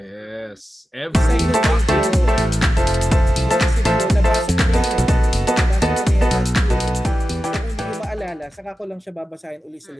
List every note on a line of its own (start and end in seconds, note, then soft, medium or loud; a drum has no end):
1.15 1.25 A1 loud
1.15 1.50 A3 medium
1.15 1.50 G4 medium
1.15 1.50 A4 medium
1.15 1.50 C5 medium
1.15 1.50 E5 medium
1.15 1.50 A5 medium
1.15 kick loud
1.15 closed hi-hat medium
1.15 ride medium
1.15 shaker medium
1.30 shaker soft
1.39 1.49 E2 medium
1.39 open hi-hat loud
1.54 1.67 A3 medium
1.54 1.67 G4 medium
1.54 1.67 A4 medium
1.54 1.67 C5 medium
1.54 1.67 E5 medium
1.54 1.67 A5 medium
1.54 closed hi-hat medium
1.54 shaker medium
1.64 kick loud
1.64 clap loud
1.64 closed hi-hat medium
1.64 ride medium
1.64 shaker medium
1.79 shaker soft
1.88 1.98 D2 loud
1.88 2.05 A3 loud
1.88 2.05 G4 medium
1.88 2.05 A4 medium
1.88 2.05 C5 medium
1.88 2.05 E5 medium
1.88 2.05 A5 loud
1.88 open hi-hat loud
2.03 closed hi-hat medium
2.03 shaker medium
2.13 kick loud
2.13 closed hi-hat medium
2.13 ride medium
2.13 shaker medium
2.28 2.41 A3 loud
2.28 2.41 G4 medium
2.28 2.41 A4 medium
2.28 2.41 C5 medium
2.28 2.41 E5 medium
2.28 2.41 A5 loud
2.28 shaker soft
2.38 2.70 A1 loud
2.38 open hi-hat loud
2.52 open hi-hat medium
2.52 shaker medium
2.62 kick loud
2.62 clap loud
2.62 ride medium
2.62 shaker medium
2.77 3.31 F1 medium
2.77 3.09 F3 medium
2.77 3.09 F4 medium
2.77 3.09 A4 medium
2.77 3.09 C5 medium
2.77 3.09 E5 medium
2.77 3.09 A5 medium
2.77 closed hi-hat medium
2.77 shaker soft
2.87 open hi-hat loud
2.94 closed hi-hat medium
3.01 closed hi-hat medium
3.01 shaker medium
3.11 3.47 F3 medium
3.11 3.47 F4 medium
3.11 3.47 A4 medium
3.11 3.47 C5 medium
3.11 3.47 E5 medium
3.11 3.47 A5 medium
3.11 kick loud
3.11 closed hi-hat medium
3.11 ride medium
3.11 shaker medium
3.27 shaker soft
3.36 3.46 C2 medium
3.36 open hi-hat loud
3.50 3.64 F3 medium
3.50 3.64 F4 medium
3.50 3.64 A4 medium
3.50 3.64 C5 medium
3.50 3.64 E5 medium
3.50 3.64 A5 medium
3.50 closed hi-hat medium
3.50 shaker medium
3.61 kick loud
3.61 clap loud
3.61 closed hi-hat medium
3.61 ride medium
3.61 shaker medium
3.76 shaker soft
3.85 3.95 A1 loud
3.85 4.02 F3 loud
3.85 4.02 F4 medium
3.85 4.02 A4 medium
3.85 4.02 C5 medium
3.85 4.02 E5 medium
3.85 4.02 A5 loud
3.85 open hi-hat loud
4.00 closed hi-hat medium
4.00 shaker medium
4.10 kick loud
4.10 closed hi-hat medium
4.10 ride medium
4.10 shaker medium
4.24 4.38 F3 loud
4.24 4.38 F4 medium
4.24 4.38 A4 medium
4.24 4.38 C5 medium
4.24 4.38 E5 medium
4.24 4.38 A5 loud
4.24 shaker soft
4.34 open hi-hat loud
4.49 4.79 F2 medium
4.49 open hi-hat medium
4.49 shaker medium
4.59 kick loud
4.59 clap loud
4.59 ride medium
4.59 shaker medium
4.73 5.06 B3 medium
4.73 5.06 F#4 medium
4.73 5.06 A4 medium
4.73 5.06 B4 medium
4.73 5.06 D#5 medium
4.73 5.06 A5 medium
4.73 closed hi-hat medium
4.73 shaker soft
4.84 open hi-hat loud
4.91 closed hi-hat medium
4.98 5.05 B1 loud
4.98 closed hi-hat medium
4.98 shaker medium
5.08 5.18 B1 loud
5.08 5.44 B3 medium
5.08 5.44 F#4 medium
5.08 5.44 A4 medium
5.08 5.44 B4 medium
5.08 5.44 D#5 medium
5.08 5.44 A5 medium
5.08 kick loud
5.08 closed hi-hat medium
5.08 ride medium
5.08 shaker medium
5.23 shaker soft
5.33 5.43 F#1 medium
5.33 open hi-hat loud
5.47 5.61 B3 medium
5.47 5.61 F#4 medium
5.47 5.61 A4 medium
5.47 5.61 B4 medium
5.47 5.61 D#5 medium
5.47 5.61 A5 medium
5.47 closed hi-hat soft
5.47 shaker medium
5.57 kick loud
5.57 clap loud
5.57 closed hi-hat medium
5.57 ride medium
5.57 shaker medium
5.73 shaker soft
5.82 5.92 D#2 loud
5.82 5.99 B3 loud
5.82 5.99 F#4 medium
5.82 5.99 A4 medium
5.82 5.99 B4 medium
5.82 5.99 D#5 medium
5.82 5.99 A5 loud
5.82 open hi-hat loud
5.96 closed hi-hat medium
5.96 shaker medium
6.07 kick loud
6.07 closed hi-hat medium
6.07 ride medium
6.07 shaker medium
6.21 6.34 B3 loud
6.21 6.34 F#4 medium
6.21 6.34 A4 medium
6.21 6.34 B4 medium
6.21 6.34 D#5 medium
6.21 6.34 A5 loud
6.21 shaker soft
6.31 6.63 B1 loud
6.31 open hi-hat loud
6.46 open hi-hat medium
6.46 shaker medium
6.56 kick loud
6.56 clap loud
6.56 ride medium
6.56 shaker medium
6.70 7.00 B1 loud
6.70 7.02 B3 medium
6.70 7.02 F#4 medium
6.70 7.02 A4 medium
6.70 7.02 B4 medium
6.70 7.02 D#5 medium
6.70 7.02 A5 medium
6.70 closed hi-hat medium
6.70 shaker soft
6.80 open hi-hat loud
6.88 closed hi-hat medium
6.95 closed hi-hat medium
6.95 shaker medium
7.05 7.40 E3 medium
7.05 7.40 E4 medium
7.05 7.40 G4 medium
7.05 7.40 B4 medium
7.05 7.40 D5 medium
7.05 7.40 G5 medium
7.05 kick loud
7.05 closed hi-hat medium
7.05 ride medium
7.05 shaker medium
7.20 shaker soft
7.29 7.39 E2 medium
7.29 open hi-hat loud
7.44 7.57 E3 medium
7.44 7.57 E4 medium
7.44 7.57 G4 medium
7.44 7.57 B4 medium
7.44 7.57 D5 medium
7.44 7.57 G5 loud
7.44 closed hi-hat soft
7.44 shaker medium
7.54 kick loud
7.54 clap loud
7.54 closed hi-hat medium
7.54 ride medium
7.54 shaker medium
7.69 shaker soft
7.79 7.89 A2 loud
7.79 7.95 E3 loud
7.79 7.95 E4 medium
7.79 7.95 G4 medium
7.79 7.95 B4 medium
7.79 7.95 D5 medium
7.79 7.95 G5 loud
7.79 open hi-hat loud
7.93 closed hi-hat medium
7.93 shaker medium
8.03 kick loud
8.03 closed hi-hat medium
8.03 ride medium
8.03 shaker medium
8.18 8.26 E3 loud
8.18 8.26 E4 medium
8.18 8.26 G4 medium
8.18 8.26 B4 medium
8.18 8.26 D5 medium
8.18 8.26 G5 loud
8.18 shaker soft
8.28 8.45 E3 medium
8.28 8.45 E4 medium
8.28 8.45 G4 medium
8.28 8.45 B4 medium
8.28 8.45 D5 medium
8.28 8.45 G5 medium
8.28 open hi-hat loud
8.42 8.84 E1 medium
8.42 open hi-hat medium
8.42 shaker medium
8.52 kick loud
8.52 clap loud
8.52 ride medium
8.52 shaker medium
8.67 8.75 E3 medium
8.67 8.75 E4 medium
8.67 8.75 G4 medium
8.67 8.75 B4 medium
8.67 8.75 D5 medium
8.67 8.75 G5 medium
8.67 closed hi-hat medium
8.67 shaker soft
8.77 8.99 E3 medium
8.77 8.99 E4 medium
8.77 8.99 G4 medium
8.77 8.99 B4 medium
8.77 8.99 D5 medium
8.77 8.99 G5 medium
8.77 open hi-hat loud
8.84 closed hi-hat medium
8.91 8.98 E2 loud
8.91 closed hi-hat medium
8.91 shaker medium